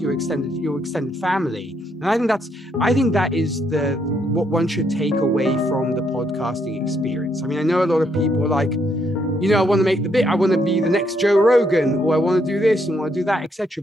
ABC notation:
X:1
M:4/4
L:1/16
Q:"Swing 16ths" 1/4=89
K:Eb
V:1 name="Tine electric piano"
F12 z4 | [_CA]6 [DB]8 [=E^c]2 | [Ge]12 z4 | [E_c]6 [DB]8 [=E^c]2 |
[Fd]3 [Ge]8 z4 z |]
V:2 name="Tine electric piano" clef=bass
[E,G,C]16 | [A,,E,]6 z2 [B,,A,D]2 z2 [=E,^G,^C]2 z2 | [E,G,C]6 z2 [E,G,C]2 z6 | [A,,E,_C]2 z6 [B,,A,D]2 z2 [=E,^G,^C]4 |
z6 [E,G,C]6 z4 |]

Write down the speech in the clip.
your extended your extended family. And i think that's i think that is the what one should take away from the podcasting experience. I mean i know a lot of people are like you know i want to make the bit i want to be the next joe rogan or i want to do this and want to do that etc